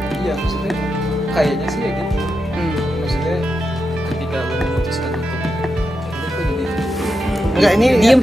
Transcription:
0.00 2.78 C2 medium
0.00 0.91 C3 medium
0.00 1.27 D3 medium
0.00 1.62 A3 medium
0.00 0.73 C4 medium
0.00 0.25 G4 medium
0.00 2.68 A4 medium
0.00 0.26 D5 medium
0.21 0.44 G4 medium
0.38 2.17 E3 medium
0.38 0.61 C5 medium
0.57 0.80 D5 medium
0.74 2.53 C4 medium
0.74 0.97 D4 medium
0.92 1.81 C3 medium
0.92 1.15 A4 medium
0.92 1.09 A4 medium
1.10 1.33 A4 medium
1.28 2.91 D3 medium
1.28 1.51 C4 medium
1.47 1.70 G4 medium
1.64 5.54 A3 medium
1.64 1.87 D4 medium
1.81 2.71 C3 medium
1.81 2.05 G4 medium
1.81 2.05 D5 medium
2.01 2.23 G4 medium
2.17 2.91 E3 medium
2.17 2.41 C5 medium
2.37 2.59 D5 medium
2.53 2.91 C4 medium
2.53 2.77 D4 medium
2.71 2.91 C3 medium
2.71 2.95 A4 medium
2.90 6.38 B2 medium
2.90 6.27 A4 medium
2.90 3.13 B4 medium
3.07 4.86 E3 medium
3.07 3.31 D4 medium
3.26 3.49 A4 medium
3.43 5.22 B3 medium
3.43 3.60 E4 medium
3.61 4.49 D3 medium
3.61 3.84 A4 medium
3.61 3.85 E5 medium
3.80 4.03 A4 medium
3.97 5.76 F#3 medium
3.97 4.20 D5 medium
4.15 4.38 E5 medium
4.33 4.51 E4 medium
4.51 5.40 D3 medium
4.51 4.74 B4 medium
4.51 4.68 B4 medium
4.69 4.92 B4 medium
4.87 6.50 E3 medium
4.87 5.10 D4 medium
5.05 5.28 A4 medium
5.23 6.50 B3 medium
5.23 5.46 E4 medium
5.41 6.29 D3 medium
5.41 5.64 A4 medium
5.41 5.64 E5 medium
5.58 5.82 A4 medium
5.77 6.50 F#3 medium
5.77 6.00 D5 medium
5.95 6.18 E5 medium
6.12 6.30 E4 medium
6.30 6.50 D3 medium
6.30 6.54 B4 medium
6.48 8.10 C2 medium
6.48 6.72 A4 medium
6.48 8.10 A4 medium
6.66 8.10 D3 medium
6.66 6.90 C4 medium
6.85 7.08 G4 medium
7.02 8.10 A3 medium
7.02 7.26 D4 medium
7.20 8.09 C3 medium
7.20 7.44 G4 medium
7.20 7.44 D5 medium
7.38 7.62 G4 medium
7.56 8.10 E3 medium
7.56 7.80 C5 medium
7.75 7.98 D5 medium
7.92 8.10 D4 medium

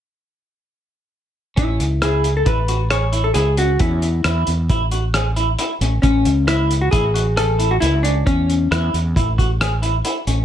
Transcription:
1.56 1.77 A1 medium
1.56 1.80 C#4 medium
1.56 2.04 E4 medium
1.56 kick medium
1.56 closed hi-hat medium
1.79 2.43 C#2 medium
1.79 closed hi-hat medium
2.02 2.26 E4 medium
2.02 2.34 G#4 medium
2.02 cross-stick medium
2.02 closed hi-hat medium
2.24 closed hi-hat soft
2.37 2.48 A4 medium
2.45 3.31 A1 medium
2.45 2.57 E4 medium
2.45 2.91 B4 medium
2.45 kick medium
2.45 closed hi-hat medium
2.68 2.80 F#4 medium
2.68 closed hi-hat medium
2.90 3.02 G#4 medium
2.90 3.22 C#5 medium
2.90 cross-stick medium
2.90 closed hi-hat medium
3.12 3.24 E4 medium
3.12 closed hi-hat soft
3.24 3.34 A4 medium
3.34 3.76 C#2 medium
3.34 3.47 E4 medium
3.34 3.58 G#4 medium
3.34 closed hi-hat medium
3.57 3.70 C#4 medium
3.57 3.79 F#4 medium
3.57 closed hi-hat medium
3.79 4.21 E2 medium
3.79 4.03 C#4 medium
3.79 4.22 E4 medium
3.79 kick medium
3.79 closed hi-hat medium
4.02 closed hi-hat medium
4.24 4.45 E2 medium
4.24 4.48 E4 medium
4.24 cross-stick medium
4.24 closed hi-hat medium
4.47 4.68 E2 medium
4.47 closed hi-hat soft
4.69 5.55 A1 medium
4.69 4.82 E4 medium
4.69 kick medium
4.69 closed hi-hat medium
4.91 5.03 F#4 medium
4.91 closed hi-hat soft
5.14 5.26 G#4 medium
5.14 cross-stick medium
5.14 closed hi-hat medium
5.36 5.48 E4 medium
5.36 closed hi-hat soft
5.59 5.71 E4 medium
5.59 closed hi-hat medium
5.80 6.01 A1 medium
5.80 5.93 C#4 medium
5.80 closed hi-hat medium
6.02 6.23 A1 medium
6.02 6.47 C#4 medium
6.02 6.27 C#4 medium
6.02 kick medium
6.02 closed hi-hat medium
6.25 6.88 C#2 medium
6.25 closed hi-hat medium
6.47 6.82 E4 medium
6.47 6.71 E4 medium
6.47 cross-stick medium
6.47 closed hi-hat medium
6.71 closed hi-hat medium
6.81 6.91 F#4 medium
6.91 7.78 A1 medium
6.91 7.04 E4 medium
6.91 7.38 G#4 medium
6.91 kick medium
6.91 closed hi-hat medium
7.14 7.26 F#4 medium
7.14 closed hi-hat medium
7.36 7.48 G#4 medium
7.36 7.72 A4 medium
7.36 cross-stick medium
7.36 closed hi-hat medium
7.59 7.71 E4 medium
7.59 closed hi-hat soft
7.71 7.76 F#4 medium
7.80 8.22 C#2 medium
7.80 8.02 E4 medium
7.80 7.93 E4 medium
7.80 closed hi-hat medium
8.03 8.15 C#4 medium
8.03 8.26 D4 medium
8.03 closed hi-hat medium
8.26 8.67 E2 medium
8.26 8.49 C#4 medium
8.26 8.68 C#4 medium
8.26 kick medium
8.26 closed hi-hat medium
8.50 closed hi-hat soft
8.71 8.91 E2 medium
8.71 8.94 E4 medium
8.71 cross-stick medium
8.71 closed hi-hat medium
8.94 9.14 E2 medium
8.94 closed hi-hat soft
9.16 10.01 A1 medium
9.16 9.28 E4 medium
9.16 kick medium
9.16 closed hi-hat medium
9.38 9.50 F#4 medium
9.38 kick medium
9.38 closed hi-hat medium
9.61 9.72 G#4 medium
9.61 cross-stick loud
9.61 closed hi-hat medium
9.82 9.94 E4 medium
9.82 closed hi-hat soft
10.05 10.16 E4 medium
10.05 closed hi-hat medium
10.27 10.45 A1 medium
10.27 10.39 C#4 medium
10.27 closed hi-hat medium

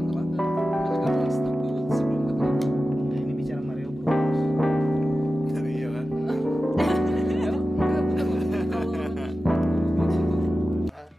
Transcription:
0.00 1.07 E3 loud
0.00 1.06 G3 medium
0.00 1.06 B3 medium
0.00 0.91 D4 medium
0.00 0.37 E4 medium
0.00 0.39 F#4 medium
0.39 0.56 F#4 soft
0.39 0.55 D5 medium
0.39 0.70 B5 medium
0.57 0.89 G4 medium
0.57 0.88 E5 medium
0.73 1.03 G5 medium
0.91 1.22 D4 soft
0.91 1.22 B4 medium
1.04 1.77 D3 medium
1.04 1.78 A3 medium
1.04 1.78 B3 medium
1.04 1.79 C#4 medium
1.04 1.37 E5 medium
1.08 1.79 F#4 medium
1.90 2.33 D3 medium
1.90 2.33 A3 medium
1.90 2.34 B3 medium
1.90 2.34 C#4 medium
1.94 2.35 E4 medium
2.39 2.46 C#3 medium
2.39 3.56 A3 medium
2.39 3.57 B3 medium
2.39 3.57 C#4 medium
2.43 3.59 D3 medium
2.43 3.58 F#4 medium
4.07 4.52 D#3 medium
4.07 4.52 A#3 medium
4.07 4.53 C4 medium
4.07 4.53 D4 medium
4.11 4.54 G4 loud
4.59 5.74 D#3 medium
4.59 5.75 A#3 medium
4.59 5.75 C4 medium
4.59 5.76 D4 medium
4.63 5.76 G4 medium
6.12 6.28 A#3 soft
6.12 6.28 G4 soft
6.29 6.44 C4 medium
6.29 6.44 A4 medium
6.45 6.62 D4 medium
6.45 6.62 A#4 medium
6.63 6.95 D#4 soft
6.63 6.95 C5 medium
6.76 7.65 E2 medium
6.76 7.65 G3 medium
6.76 7.66 A3 medium
6.76 7.66 B3 medium
6.76 7.67 D4 medium
6.81 6.86 E4 medium
6.87 7.70 F#4 loud
7.78 8.95 E2 medium
7.78 8.95 G3 medium
7.78 8.96 A3 medium
7.78 8.96 B3 medium
7.78 8.97 D4 medium
7.82 8.97 F#4 medium
9.46 9.91 E2 loud
9.46 9.91 G3 medium
9.46 9.91 A3 medium
9.46 9.92 B3 medium
9.46 9.92 D4 medium
9.50 9.93 E4 loud
9.98 10.89 E2 medium
9.98 10.89 G3 medium
9.98 10.89 A3 medium
9.98 10.89 B3 medium
9.98 10.89 D4 medium
10.03 10.07 F4 medium
10.09 10.89 F#4 medium

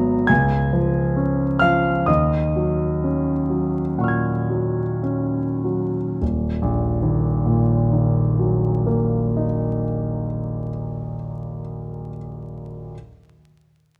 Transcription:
0.00 0.26 G#1 soft
0.00 0.32 F#3 soft
0.00 0.13 B3 soft
0.00 0.32 D#5 soft
0.00 0.25 A#5 medium
0.00 0.32 D#6 medium
0.00 0.29 A#6 medium
0.27 2.04 C#2 medium
0.27 1.56 G#5 medium
0.27 1.60 G#6 medium
0.73 1.43 F3 soft
1.16 1.89 C#4 soft
1.59 2.08 F3 soft
1.59 2.05 F5 medium
1.59 2.07 F6 medium
2.06 3.94 D#2 soft
2.06 5.00 D#5 medium
2.06 5.03 D#6 medium
2.56 3.31 F#3 soft
3.04 3.79 C#4 soft
3.50 4.29 F#3 soft
3.98 4.82 A#2 soft
3.98 6.17 F#5 soft
3.98 6.18 C#6 soft
4.04 6.20 F6 soft
4.08 6.22 G#6 soft
4.50 5.38 F#3 soft
5.03 5.97 C#4 soft
5.64 6.22 F#3 soft
6.22 9.43 D#1 soft
6.62 9.84 A#1 soft
7.03 10.24 D#2 soft
7.46 10.67 A#2 soft
7.92 11.13 D#3 soft
8.39 11.61 F#3 soft
8.87 12.08 A#3 soft
9.37 12.17 D#4 soft

